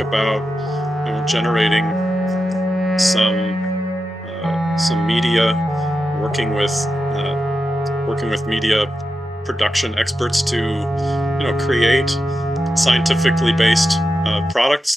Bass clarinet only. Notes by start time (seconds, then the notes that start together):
0.04 C#3
0.68 D3
1.30 E3
1.91 F#3
2.54 F#3
4.43 E3
5.67 D3
6.32 C#3
10.06 C#3
12.58 E3